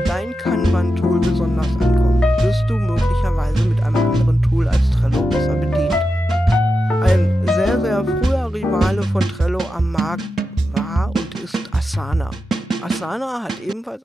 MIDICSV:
0, 0, Header, 1, 4, 480
1, 0, Start_track
1, 0, Key_signature, -1, "minor"
1, 0, Tempo, 584226
1, 1487, Time_signature, 4, 2, 24, 8
1, 11280, End_track
2, 0, Start_track
2, 0, Title_t, "Grand piano"
2, 0, Program_c, 0, 0
2, 0, Note_on_c, 0, 72, 81
2, 370, Note_on_c, 0, 53, 56
2, 372, Note_on_c, 0, 57, 53
2, 372, Note_on_c, 0, 60, 53
2, 378, Note_on_c, 0, 64, 60
2, 503, Note_off_c, 0, 72, 0
2, 555, Note_on_c, 0, 69, 45
2, 817, Note_off_c, 0, 53, 0
2, 818, Note_off_c, 0, 57, 0
2, 818, Note_off_c, 0, 60, 0
2, 822, Note_off_c, 0, 64, 0
2, 838, Note_on_c, 0, 53, 66
2, 842, Note_on_c, 0, 57, 55
2, 850, Note_on_c, 0, 60, 53
2, 850, Note_on_c, 0, 64, 63
2, 1310, Note_off_c, 0, 69, 0
2, 1449, Note_off_c, 0, 53, 0
2, 1452, Note_off_c, 0, 57, 0
2, 1455, Note_off_c, 0, 60, 0
2, 1456, Note_off_c, 0, 64, 0
2, 1480, Note_on_c, 0, 54, 59
2, 1488, Note_on_c, 0, 57, 55
2, 1491, Note_on_c, 0, 63, 57
2, 1493, Note_on_c, 0, 65, 73
2, 1773, Note_off_c, 0, 54, 0
2, 1778, Note_off_c, 0, 57, 0
2, 1779, Note_off_c, 0, 63, 0
2, 1780, Note_off_c, 0, 65, 0
2, 1826, Note_on_c, 0, 75, 108
2, 2422, Note_off_c, 0, 75, 0
2, 2472, Note_on_c, 0, 71, 69
2, 3229, Note_off_c, 0, 71, 0
2, 3237, Note_on_c, 0, 55, 75
2, 3239, Note_on_c, 0, 60, 66
2, 3239, Note_on_c, 0, 62, 66
2, 3250, Note_on_c, 0, 64, 86
2, 3385, Note_off_c, 0, 55, 0
2, 3386, Note_off_c, 0, 60, 0
2, 3386, Note_off_c, 0, 62, 0
2, 3391, Note_off_c, 0, 64, 0
2, 4209, Note_on_c, 0, 55, 59
2, 4213, Note_on_c, 0, 60, 50
2, 4215, Note_on_c, 0, 62, 58
2, 4223, Note_on_c, 0, 65, 68
2, 4391, Note_on_c, 0, 72, 76
2, 4692, Note_off_c, 0, 72, 0
2, 4704, Note_on_c, 0, 74, 89
2, 4815, Note_off_c, 0, 55, 0
2, 4817, Note_off_c, 0, 60, 0
2, 4818, Note_off_c, 0, 62, 0
2, 4822, Note_off_c, 0, 65, 0
2, 4849, Note_off_c, 0, 74, 0
2, 4868, Note_on_c, 0, 76, 90
2, 5170, Note_off_c, 0, 76, 0
2, 5180, Note_on_c, 0, 77, 84
2, 5328, Note_off_c, 0, 77, 0
2, 5358, Note_on_c, 0, 78, 91
2, 5655, Note_off_c, 0, 78, 0
2, 5671, Note_on_c, 0, 69, 80
2, 5813, Note_off_c, 0, 69, 0
2, 5839, Note_on_c, 0, 72, 64
2, 6136, Note_off_c, 0, 72, 0
2, 6144, Note_on_c, 0, 75, 112
2, 6289, Note_on_c, 0, 57, 61
2, 6290, Note_off_c, 0, 75, 0
2, 6294, Note_on_c, 0, 60, 58
2, 6297, Note_on_c, 0, 63, 53
2, 6299, Note_on_c, 0, 66, 60
2, 6322, Note_on_c, 0, 74, 72
2, 6578, Note_off_c, 0, 57, 0
2, 6581, Note_off_c, 0, 60, 0
2, 6582, Note_off_c, 0, 63, 0
2, 6583, Note_off_c, 0, 66, 0
2, 6618, Note_off_c, 0, 74, 0
2, 6632, Note_on_c, 0, 66, 76
2, 6720, Note_off_c, 0, 66, 0
2, 7088, Note_on_c, 0, 57, 64
2, 7095, Note_on_c, 0, 58, 59
2, 7099, Note_on_c, 0, 62, 58
2, 7101, Note_on_c, 0, 67, 72
2, 7230, Note_off_c, 0, 57, 0
2, 7234, Note_off_c, 0, 58, 0
2, 7236, Note_off_c, 0, 62, 0
2, 7237, Note_off_c, 0, 67, 0
2, 11280, End_track
3, 0, Start_track
3, 0, Title_t, "Upright bass"
3, 0, Program_c, 1, 32
3, 44, Note_on_c, 1, 40, 76
3, 511, Note_off_c, 1, 40, 0
3, 521, Note_on_c, 1, 41, 68
3, 989, Note_off_c, 1, 41, 0
3, 1002, Note_on_c, 1, 36, 83
3, 1470, Note_off_c, 1, 36, 0
3, 1483, Note_on_c, 1, 35, 81
3, 1950, Note_off_c, 1, 35, 0
3, 1955, Note_on_c, 1, 33, 86
3, 2426, Note_off_c, 1, 33, 0
3, 2434, Note_on_c, 1, 29, 79
3, 2906, Note_off_c, 1, 29, 0
3, 2913, Note_on_c, 1, 33, 89
3, 3385, Note_off_c, 1, 33, 0
3, 3389, Note_on_c, 1, 34, 84
3, 3863, Note_off_c, 1, 34, 0
3, 3869, Note_on_c, 1, 36, 87
3, 4030, Note_off_c, 1, 36, 0
3, 4030, Note_on_c, 1, 34, 58
3, 4193, Note_off_c, 1, 34, 0
3, 4198, Note_on_c, 1, 31, 72
3, 4351, Note_off_c, 1, 31, 0
3, 4359, Note_on_c, 1, 38, 83
3, 4828, Note_off_c, 1, 38, 0
3, 4845, Note_on_c, 1, 41, 85
3, 5311, Note_off_c, 1, 41, 0
3, 5315, Note_on_c, 1, 45, 94
3, 5786, Note_off_c, 1, 45, 0
3, 5799, Note_on_c, 1, 42, 96
3, 6268, Note_off_c, 1, 42, 0
3, 6280, Note_on_c, 1, 38, 77
3, 6749, Note_off_c, 1, 38, 0
3, 6758, Note_on_c, 1, 39, 92
3, 7228, Note_off_c, 1, 39, 0
3, 7242, Note_on_c, 1, 43, 88
3, 7557, Note_off_c, 1, 43, 0
3, 11280, End_track
4, 0, Start_track
4, 0, Title_t, "Drums"
4, 43, Note_on_c, 9, 38, 55
4, 43, Note_on_c, 9, 44, 50
4, 125, Note_off_c, 9, 38, 0
4, 125, Note_off_c, 9, 44, 0
4, 526, Note_on_c, 9, 25, 38
4, 526, Note_on_c, 9, 38, 45
4, 609, Note_off_c, 9, 38, 0
4, 1007, Note_on_c, 9, 38, 50
4, 1007, Note_on_c, 9, 44, 56
4, 1089, Note_off_c, 9, 38, 0
4, 1089, Note_off_c, 9, 44, 0
4, 1330, Note_on_c, 9, 38, 41
4, 1412, Note_off_c, 9, 38, 0
4, 1485, Note_off_c, 9, 25, 0
4, 1485, Note_on_c, 9, 25, 43
4, 1485, Note_on_c, 9, 38, 40
4, 1567, Note_off_c, 9, 38, 0
4, 1956, Note_on_c, 9, 38, 58
4, 1956, Note_on_c, 9, 44, 57
4, 2038, Note_off_c, 9, 38, 0
4, 2038, Note_off_c, 9, 44, 0
4, 2442, Note_off_c, 9, 25, 0
4, 2442, Note_on_c, 9, 25, 51
4, 2442, Note_on_c, 9, 38, 45
4, 2524, Note_off_c, 9, 38, 0
4, 2923, Note_on_c, 9, 38, 54
4, 2923, Note_on_c, 9, 44, 43
4, 3005, Note_off_c, 9, 38, 0
4, 3005, Note_off_c, 9, 44, 0
4, 3245, Note_on_c, 9, 38, 44
4, 3327, Note_off_c, 9, 38, 0
4, 3400, Note_off_c, 9, 25, 0
4, 3400, Note_on_c, 9, 25, 42
4, 3400, Note_on_c, 9, 38, 42
4, 3482, Note_off_c, 9, 38, 0
4, 3881, Note_on_c, 9, 38, 64
4, 3881, Note_on_c, 9, 44, 65
4, 3964, Note_off_c, 9, 38, 0
4, 3964, Note_off_c, 9, 44, 0
4, 4207, Note_on_c, 9, 38, 37
4, 4289, Note_off_c, 9, 38, 0
4, 4362, Note_off_c, 9, 25, 0
4, 4362, Note_on_c, 9, 25, 55
4, 4362, Note_on_c, 9, 38, 48
4, 4444, Note_off_c, 9, 38, 0
4, 4847, Note_on_c, 9, 38, 55
4, 4847, Note_on_c, 9, 44, 48
4, 4929, Note_off_c, 9, 38, 0
4, 4929, Note_off_c, 9, 44, 0
4, 5168, Note_on_c, 9, 38, 39
4, 5250, Note_off_c, 9, 38, 0
4, 5327, Note_off_c, 9, 25, 0
4, 5327, Note_on_c, 9, 25, 46
4, 5327, Note_on_c, 9, 38, 47
4, 5409, Note_off_c, 9, 38, 0
4, 5810, Note_on_c, 9, 38, 57
4, 5810, Note_on_c, 9, 44, 62
4, 5892, Note_off_c, 9, 38, 0
4, 5892, Note_off_c, 9, 44, 0
4, 6133, Note_on_c, 9, 38, 41
4, 6215, Note_off_c, 9, 38, 0
4, 6292, Note_off_c, 9, 25, 0
4, 6292, Note_on_c, 9, 25, 45
4, 6292, Note_on_c, 9, 38, 45
4, 6374, Note_off_c, 9, 38, 0
4, 6765, Note_on_c, 9, 38, 58
4, 6765, Note_on_c, 9, 44, 55
4, 6847, Note_off_c, 9, 38, 0
4, 6847, Note_off_c, 9, 44, 0
4, 7237, Note_on_c, 9, 38, 97
4, 7319, Note_off_c, 9, 38, 0
4, 7405, Note_on_c, 9, 38, 46
4, 7487, Note_off_c, 9, 38, 0
4, 7564, Note_on_c, 9, 38, 100
4, 7635, Note_off_c, 9, 25, 0
4, 7646, Note_off_c, 9, 38, 0
4, 7725, Note_on_c, 9, 36, 84
4, 7726, Note_on_c, 9, 44, 54
4, 7807, Note_off_c, 9, 36, 0
4, 7808, Note_off_c, 9, 44, 0
4, 7883, Note_on_c, 9, 38, 101
4, 7965, Note_off_c, 9, 38, 0
4, 8045, Note_on_c, 9, 36, 75
4, 8127, Note_off_c, 9, 36, 0
4, 8201, Note_on_c, 9, 48, 110
4, 8283, Note_off_c, 9, 48, 0
4, 8365, Note_on_c, 9, 38, 44
4, 8447, Note_off_c, 9, 38, 0
4, 8525, Note_on_c, 9, 48, 85
4, 8607, Note_off_c, 9, 48, 0
4, 8685, Note_on_c, 9, 36, 71
4, 8685, Note_on_c, 9, 44, 58
4, 8767, Note_off_c, 9, 44, 0
4, 8768, Note_off_c, 9, 36, 0
4, 8843, Note_on_c, 9, 48, 95
4, 8926, Note_off_c, 9, 48, 0
4, 9004, Note_on_c, 9, 36, 89
4, 9086, Note_off_c, 9, 36, 0
4, 9164, Note_on_c, 9, 38, 95
4, 9246, Note_off_c, 9, 38, 0
4, 9325, Note_on_c, 9, 38, 47
4, 9407, Note_off_c, 9, 38, 0
4, 9482, Note_on_c, 9, 38, 103
4, 9564, Note_off_c, 9, 38, 0
4, 9643, Note_on_c, 9, 44, 51
4, 9644, Note_on_c, 9, 36, 77
4, 9725, Note_off_c, 9, 44, 0
4, 9726, Note_off_c, 9, 36, 0
4, 9804, Note_on_c, 9, 43, 98
4, 9887, Note_off_c, 9, 43, 0
4, 9963, Note_on_c, 9, 36, 76
4, 10045, Note_off_c, 9, 36, 0
4, 10119, Note_on_c, 9, 38, 41
4, 10201, Note_off_c, 9, 38, 0
4, 10278, Note_on_c, 9, 38, 95
4, 10360, Note_off_c, 9, 38, 0
4, 10437, Note_on_c, 9, 38, 89
4, 10519, Note_off_c, 9, 38, 0
4, 10600, Note_on_c, 9, 38, 99
4, 10600, Note_on_c, 9, 44, 56
4, 10682, Note_off_c, 9, 38, 0
4, 10682, Note_off_c, 9, 44, 0
4, 11086, Note_on_c, 9, 38, 92
4, 11168, Note_off_c, 9, 38, 0
4, 11247, Note_on_c, 9, 38, 41
4, 11280, Note_off_c, 9, 38, 0
4, 11280, End_track
0, 0, End_of_file